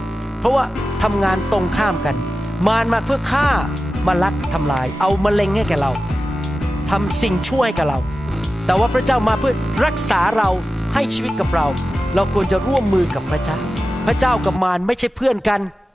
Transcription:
Already playing: A1 C4 D4 E4 G4 D5
0.11 cabasa
0.45 cabasa
0.63 cabasa
0.75 F1 C4 E4 F4 G4 A4, cabasa
1.11 cabasa
1.26 C4 E4 F4 G4 C5, cabasa
1.44 cabasa
1.73 B3 D4 E4
1.78 G4 D5, cabasa
1.95 cabasa
2.10 A1, cabasa
2.44 cabasa
2.62 cabasa
2.78 cabasa
3.11 cabasa
3.29 cabasa
3.42 D2 F3 B3 D4 E4 A4, kick, cabasa
3.77 closed hi-hat, cabasa
3.93 D2 F3 B3 D4 E4 B4, kick, cabasa
4.11 cabasa
4.40 D2 F3 B3 D4, kick, closed hi-hat, low woodblock
4.44 E4 D5, cabasa
4.62 cabasa
4.77 finger snap, cabasa
5.10 D2, kick, closed hi-hat, cabasa
5.29 cabasa
5.45 cabasa
5.61 A1
5.77 closed hi-hat, cabasa
5.95 cabasa, low woodblock
6.09 D2 F3 B3 D4 E4 A4, kick, cabasa
6.44 closed hi-hat, cabasa
6.60 D2 F3 B3 D4 E4 B4, kick, cabasa
6.78 cabasa
7.07 D2 F3 B3 D4, kick, closed hi-hat, low woodblock
7.11 E4 D5, cabasa
7.29 cabasa
7.44 finger snap, cabasa
7.77 D2, closed hi-hat, cabasa, low woodblock
7.95 kick, cabasa
8.11 cabasa
8.28 A1
8.44 kick, closed hi-hat, cabasa
8.63 cabasa
8.75 A1 G3 C4 D4 B4, kick, cabasa
9.11 closed hi-hat, cabasa
9.27 A1 G3 C4 D4 C5, kick, cabasa
9.45 cabasa
9.74 A1 G3 C4 D4, kick, closed hi-hat, low woodblock
9.78 D5, cabasa
9.96 cabasa
10.11 finger snap, cabasa
10.44 A1, kick, closed hi-hat, cabasa
10.63 cabasa
10.78 cabasa
10.95 A2
11.11 closed hi-hat, cabasa
11.29 cabasa, low woodblock
11.42 F1 G3 C4 E4 F4 A4, kick, cabasa
11.77 closed hi-hat, cabasa
11.93 F1 G3 C4 F4 C5, kick, cabasa
12.11 cabasa
12.40 F1 G3 C4 E4, kick, closed hi-hat, cabasa, low woodblock
12.45 F4 D5
12.62 cabasa
12.77 finger snap, cabasa
13.10 C2, closed hi-hat, cabasa, low woodblock
13.26 G3 C4 E4 F4 D5, kick, cabasa
13.44 cabasa
13.61 F1
13.75 G3 C4 E4 F4 A4, kick, closed hi-hat, cabasa
13.96 cabasa
14.09 D2 F3 B3 D4 E4 A4, kick, cabasa
14.44 closed hi-hat, cabasa

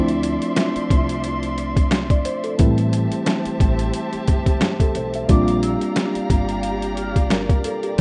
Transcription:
Already playing: D2 F3 A3 C4 D4 E4 D5 E5 C6
0.08 closed hi-hat
0.23 closed hi-hat
0.42 closed hi-hat
0.56 snare, closed hi-hat
0.76 muted upright bass stroke, closed hi-hat
0.90 C2, kick, closed hi-hat
1.09 closed hi-hat
1.24 closed hi-hat
1.43 closed hi-hat
1.58 closed hi-hat
1.77 kick, closed hi-hat
1.91 snare, closed hi-hat
2.10 D5, kick, closed hi-hat
2.25 C5, closed hi-hat
2.44 A4, closed hi-hat
2.58 A1 E3 G3 A3 C4 E4 G4 C5 E5 A5, kick, closed hi-hat
2.78 closed hi-hat
2.93 closed hi-hat
3.12 closed hi-hat
3.26 snare, closed hi-hat
3.45 muted upright bass stroke, closed hi-hat
3.60 A1, kick, closed hi-hat
3.79 closed hi-hat
3.94 closed hi-hat
4.13 muted upright bass stroke, closed hi-hat
4.28 G1, kick, closed hi-hat
4.46 kick, closed hi-hat
4.61 G4, snare, closed hi-hat
4.79 A4, kick, closed hi-hat
4.95 B1 C5, closed hi-hat
5.14 E5, closed hi-hat
5.28 A#1 G3 A#3 C4 D4 F4 G4 D5 F5 A#5 D6, kick, closed hi-hat
5.48 closed hi-hat
5.62 E6, closed hi-hat
5.81 closed hi-hat
5.96 snare, closed hi-hat
6.15 muted upright bass stroke, closed hi-hat
6.30 G1, kick, closed hi-hat
6.49 closed hi-hat
6.63 closed hi-hat
6.82 closed hi-hat
6.97 F6, closed hi-hat
7.16 kick, closed hi-hat
7.30 A#4, snare, closed hi-hat
7.49 kick, closed hi-hat
7.64 A4, closed hi-hat
7.83 G4, closed hi-hat

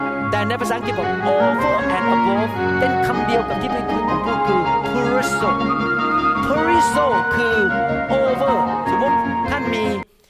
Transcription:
Already playing: C#2 C#3 G#3 C#4 F4 F5 C#6
0.04 G#3 F4 F5 G#5
0.23 G#1 G#2
0.62 G#3 F4 F5 G#5
0.81 G#1 G#2 G#3 G#4 G#5
1.01 F#1 F#2 F#3 F#4 F#5
1.20 G#1 G#2 G#3 G#4 G#5
1.39 A#1 A#2 A#3 A#4 A#5
1.58 C2 C3 C4 C5 C6
1.77 C#2 C#3 C#4 C#5 C#6
1.96 A#1 A#2 A#3 A#4 A#5
2.34 G#1 G#2 G#3 G#4 G#5
2.54 F#1 F#2 F#3 F#4 F#5
3.11 C2 G#3 D#4 G#4 D#5 G#5
3.30 C2 F3 D#4 G#4 D#5 F5
3.49 C2 F#3 D#4 G#4 D#5 F#5
3.69 C2 G#3 D#4 G#4 D#5 G#5
3.88 C2 A#3 D#4 G#4 D#5 A#5
4.07 C2 C4 D#4 G#4 D#5 C6
4.26 C#2 G#3 C#4 G#4 F5 G#5
4.45 C#2 C#4 G#4 F5
4.63 C#2 A#3 C#4 G#4 F5 A#5
4.82 C#2 G#3 C#4 G#4 F5 G#5
5.01 C#2 C#4 G#4 F5
5.20 C#2 C#4 F4 G#4 F5 F6
5.39 C#2 A#3 C#4 A#4 F5 C#6
5.59 C#2 A#3 A#4 F5
5.69 D#4 D#6
5.77 C#2 A#3 F4 A#4 F5 F6
5.97 C#2 A#3 D#4 A#4 F5 D#6
6.15 C#2 A#3 A#4 F5
6.34 C#2 A#3 C#4 A#4 F5 C#6
6.53 D#2 A#3 A#4 F#5 A#5
6.72 D#2 A#3 A#4 F#5
6.91 D#2 A#3 C4 A#4 F#5 C6
7.10 D#2 A#3 A#4 F#5 A#5
7.30 D#2 A#3 A#4 F#5
7.49 D#2 A#3 A#4 F#5
7.68 C#2 F3 A#3 A#4 C#5 F5
7.88 C#2 D#3 A#3 A#4 C#5 D#5
8.07 C#2 F3 A#3 A#4 C#5 F5
8.26 D#2 F#3 C4 F#4 C5 D#5 F#5
8.45 D#2 A#3 C4 F#4 C5 A#5
8.64 D#2 G#3 C4 F#4 C5 G#5
8.84 F1 F2 A#3 C#4 F4 A#4 C#5 A#5
9.04 F1 F2 C#4 F4 A#4
9.24 F1 F2 C#4 F4 A#4
9.43 F1 F2 C4 F4 A4 C5
9.63 F1 F2 C4 F4 A#4
9.82 F1 F2 C4 F4 C5

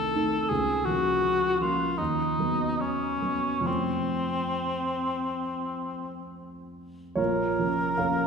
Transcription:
Already playing: C2 D#3 A3 D#4 A4
0.15 D#3 A3 D#4
0.49 C#2 G#4
0.85 F3 A#3 C#4 F#4
1.60 F3 A#3 C#4 F4
1.98 D#2 D#4
2.39 F#3 B3
2.80 C#4
3.22 F#3 B3
3.61 F2 F3 A3 C4
3.67 C4
7.15 A#1 F4 A#4 C#5
7.59 F3 A#3 C#4
7.98 F3 A#3 C#4 A#4 C#5 F5

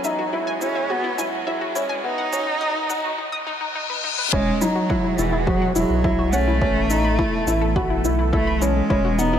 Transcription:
Already playing: E3 F#3 G#3 B3 F#4, riser
0.04 D#4 E5, shaker
0.19 F#4
0.33 E4
0.47 G#5
0.61 C#4 E4, shaker
0.75 E5
0.90 B3 F#4
1.04 E4
1.18 F#3 E4 G#5, shaker
1.47 E4 E5
1.61 F#4
1.75 G#3 C#4 E4, shaker
1.89 G#5
2.04 D#3 F#3 B3 D#4
2.18 F#5
2.32 C#4 F#4, shaker
2.47 D#4
2.61 D#4 D#6
2.90 D#4 F#5, shaker
3.04 F#4
3.18 D#4, reverse cymbal
3.32 D#6
3.47 D#4
3.61 D#4
3.75 D#4
3.90 B4
4.04 D#4
4.18 B4
4.33 E1 E3 G#3 B3 C#4 E4 F#4, kick
4.61 F#3 D#4 E4, shaker
4.76 F#4
4.90 E4 F#5, kick
5.04 E4
5.18 E1 E3 E4, shaker
5.33 E4
5.47 F#3 F#4, kick
5.62 F#5
5.76 E1 F#3 E4, shaker
5.90 B1
6.04 E4, kick
6.19 F#4
6.33 A3 C#4 F#5, shaker
6.48 E4
6.61 A1 A3 C#4 A4, kick
6.76 E4
6.90 D#4 A4, shaker
7.05 B5
7.19 E4, kick
7.47 A1 E4, shaker
7.61 A4
7.76 F#4 B5, kick
7.90 E4
8.04 B1 E4, shaker
8.19 E4
8.33 A3 E4 A4, kick
8.47 B5
8.62 G#3 C#4 E4, shaker
8.90 E1 G#3 C#4 E4 F#4, kick
9.05 F#4
9.18 B3 D#4 F#5, shaker
9.33 E4

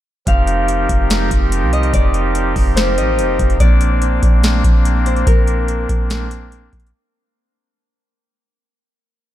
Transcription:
0.27 F1 F3 C4 D#4 G4 A#4 F5, kick, closed hi-hat
0.47 closed hi-hat
0.68 closed hi-hat
0.89 F1, kick, closed hi-hat
1.10 snare, closed hi-hat
1.31 F1, kick, closed hi-hat
1.52 closed hi-hat
1.62 C2
1.73 D#5, closed hi-hat
1.83 closed hi-hat
1.94 F1 D5, kick, closed hi-hat
2.14 closed hi-hat
2.35 closed hi-hat
2.56 F1, kick, open hi-hat
2.76 C5, snare, closed hi-hat
2.98 A1 D#5, closed hi-hat
3.19 F1, closed hi-hat
3.39 F1, kick, closed hi-hat
3.50 closed hi-hat
3.60 A#1 A#3 C4 D4 D5, kick, closed hi-hat
3.81 closed hi-hat
4.02 closed hi-hat
4.23 A#1, kick, closed hi-hat
4.43 snare, closed hi-hat
4.64 A#1, kick, closed hi-hat
4.85 closed hi-hat
5.06 C5, closed hi-hat
5.17 closed hi-hat
5.27 A#1 A#4, kick, closed hi-hat
5.47 closed hi-hat
5.68 closed hi-hat
5.89 A#1, kick, closed hi-hat
6.10 snare, closed hi-hat
6.31 closed hi-hat
6.52 closed hi-hat
6.73 A#1, kick, closed hi-hat
6.80 closed hi-hat
6.87 closed hi-hat

